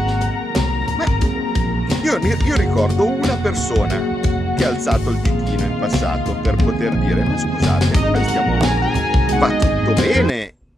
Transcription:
0.00 0.27 G#1 medium
0.00 2.54 D#3 medium
0.00 0.89 F#3 medium
0.00 7.91 G#3 medium
0.00 0.90 A#3 medium
0.00 7.92 A#3 medium
0.00 0.91 C4 medium
0.00 2.54 C4 medium
0.00 2.54 F#4 medium
0.00 0.91 G#4 medium
0.00 2.53 A#4 medium
0.00 0.36 F#5 medium
0.00 2.53 A#5 medium
0.07 snare soft
0.21 closed hi-hat medium
0.21 muted conga soft
0.55 0.81 C2 medium
0.55 snare loud
0.55 closed hi-hat medium
0.55 high conga medium
0.88 closed hi-hat medium
0.88 low conga medium
1.07 1.19 G#1 medium
1.07 kick medium
1.19 2.24 F#3 medium
1.19 2.25 A#3 medium
1.19 2.25 C4 medium
1.19 2.26 G#4 medium
1.19 kick medium
1.19 closed hi-hat medium
1.19 muted conga soft
1.19 low conga medium
1.55 1.81 A#1 medium
1.55 kick medium
1.55 closed hi-hat medium
1.55 muted conga soft
1.89 snare loud
1.89 closed hi-hat loud
1.89 high conga medium
2.22 2.49 F1 medium
2.22 open hi-hat medium
2.22 high conga medium
2.40 kick medium
2.54 2.96 F#1 medium
2.54 5.23 C#3 medium
2.54 3.59 F#3 medium
2.54 5.23 F#3 medium
2.54 3.60 A#3 medium
2.54 5.23 F#4 medium
2.54 5.22 F#4 medium
2.54 3.60 F#4 medium
2.54 3.61 G#4 medium
2.54 5.22 F#5 medium
2.54 kick loud
2.54 closed hi-hat medium
2.54 muted conga soft
2.77 snare soft
2.89 closed hi-hat medium
2.89 muted conga soft
3.23 3.50 F1 medium
3.23 snare loud
3.23 closed hi-hat medium
3.23 high conga medium
3.56 closed hi-hat medium
3.56 low conga medium
3.76 3.88 G#1 medium
3.76 kick medium
3.89 4.94 F#3 medium
3.89 4.94 A#3 medium
3.89 4.95 F#4 medium
3.89 4.95 G#4 medium
3.89 closed hi-hat medium
3.89 muted conga soft
4.11 muted fingered electric bass stroke soft
4.23 4.50 F1 medium
4.23 kick medium
4.23 closed hi-hat medium
4.23 muted conga soft
4.58 snare medium
4.58 closed hi-hat loud
4.58 high conga medium
4.91 5.18 G#1 medium
4.91 kick medium
4.91 open hi-hat medium
4.91 high conga medium
5.23 5.65 A#1 loud
5.23 7.91 C3 medium
5.23 6.28 D#3 medium
5.23 7.91 F3 medium
5.23 6.29 A#3 medium
5.23 6.29 C4 medium
5.23 7.91 D#4 medium
5.23 6.58 F4 medium
5.23 6.30 G#4 medium
5.23 6.58 F5 medium
5.23 kick loud
5.23 closed hi-hat medium
5.23 muted conga soft
5.46 snare soft
5.59 closed hi-hat medium
5.59 muted conga soft
5.92 6.18 C2 medium
5.92 snare loud
5.92 closed hi-hat medium
5.92 high conga medium
6.26 closed hi-hat medium
6.26 low conga medium
6.45 6.57 G#1 medium
6.45 kick medium
6.58 7.62 D#3 medium
6.58 7.63 A#3 medium
6.58 7.64 C4 medium
6.58 7.92 G#4 medium
6.58 7.64 G#4 medium
6.58 7.92 G#5 medium
6.58 kick medium
6.58 muted conga soft
6.58 low conga medium
6.92 7.20 A#1 medium
6.92 muted conga soft
7.26 high conga medium
7.44 high conga soft
7.60 7.87 F#1 medium
7.60 snare medium
7.60 high conga medium
7.81 snare medium
7.91 8.21 G#1 loud
7.91 10.30 D#3 medium
7.91 8.96 F#3 medium
7.91 10.30 F#3 medium
7.91 8.97 G#3 medium
7.91 10.30 G#3 medium
7.91 8.97 C4 medium
7.91 8.98 D#4 medium
7.91 8.02 G4 medium
7.91 9.26 A#4 medium
7.91 9.26 A#5 medium
7.91 kick loud
7.91 closed hi-hat medium
7.96 10.30 C4 medium
7.96 10.30 F#4 medium
7.96 8.16 D#5 loud
8.02 9.01 G#4 medium
8.15 8.63 F#5 loud
8.15 snare soft
8.28 closed hi-hat medium
8.28 muted conga soft
8.46 8.83 A#1 medium
8.61 8.71 G#5 loud
8.61 snare loud
8.61 closed hi-hat medium
8.61 high conga medium
8.82 9.34 G#5 loud
8.94 muted fingered electric bass stroke soft
8.94 closed hi-hat medium
8.94 low conga medium
9.14 9.40 C2 medium
9.14 kick medium
9.26 10.30 F#3 medium
9.26 10.30 G#3 medium
9.26 9.35 B3 medium
9.26 10.30 D#4 medium
9.26 10.30 G#4 medium
9.26 10.30 G#5 medium
9.26 closed hi-hat medium
9.26 muted conga soft
9.30 10.30 G#4 medium
9.30 9.49 F#5 loud
9.34 10.30 C4 medium
9.50 10.00 D#5 loud
9.62 9.77 G#1 medium
9.62 kick loud
9.62 closed hi-hat medium
9.62 muted conga soft
9.62 low conga medium
9.81 9.93 G#2 medium
9.96 10.15 C5 medium
9.96 snare loud
9.96 closed hi-hat loud
9.96 high conga medium
10.14 10.26 F2 medium
10.14 10.30 C5 loud

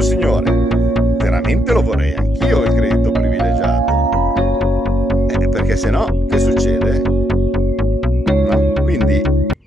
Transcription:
0.00 0.16 G#1 medium
0.00 0.45 A#3 medium
0.00 0.46 C#4 medium
0.00 0.48 F#4 medium
0.00 0.48 C#5 medium
0.22 0.40 G#1 medium
0.45 0.64 A#1 loud
0.45 2.37 A#3 medium
0.45 2.38 C#4 medium
0.45 2.38 F4 medium
0.45 2.39 C#5 medium
0.71 0.89 A#1 loud
0.96 1.13 A#1 loud
1.20 1.38 A#1 loud
1.44 1.62 A#1 medium
1.69 1.86 A#1 medium
1.93 2.11 C#2 medium
2.17 2.35 G#1 medium
2.41 2.59 A#1 loud
2.41 4.33 A#3 medium
2.41 4.33 C#4 medium
2.41 4.33 F4 medium
2.41 4.34 C#5 medium
2.66 2.84 A#1 loud
2.91 3.08 A#1 medium
3.15 3.33 A#1 medium
3.15 3.38 D#5 medium
3.39 3.57 A#1 medium
3.39 3.62 F5 medium
3.64 3.81 A#1 medium
3.64 3.86 G#5 medium
3.88 4.06 C#2 medium
3.88 4.11 A#5 medium
4.12 4.30 F1 medium
4.12 4.35 B5 medium
4.36 4.54 F#1 loud
4.36 6.28 A#3 medium
4.36 6.28 C#4 medium
4.36 6.28 F#4 medium
4.36 6.29 C#5 medium
4.61 4.79 F#1 loud
4.86 5.03 F#1 medium
5.10 5.28 F#1 medium
5.34 5.52 F#1 loud
5.59 5.76 F#1 loud
5.83 6.01 G#1 medium
6.08 6.25 F1 medium
6.31 6.50 F#1 loud
6.31 8.23 A#3 medium
6.31 8.23 C#4 medium
6.31 8.24 F#4 medium
6.31 8.24 C#5 medium
6.57 6.74 F#1 medium
6.81 6.99 F#1 medium
7.05 7.23 F#1 medium
7.30 7.47 F#1 loud
7.54 7.72 F#1 medium
7.79 7.96 G#1 medium
8.03 8.21 B1 medium
8.26 8.45 C#2 loud
8.26 9.53 G#3 medium
8.26 9.53 D#4 medium
8.26 9.53 F4 medium
8.26 9.53 C#5 medium
8.52 8.69 C#2 loud
8.76 8.94 C#2 medium
9.01 9.18 C#2 medium
9.25 9.43 C#2 medium
9.50 9.53 C#2 medium

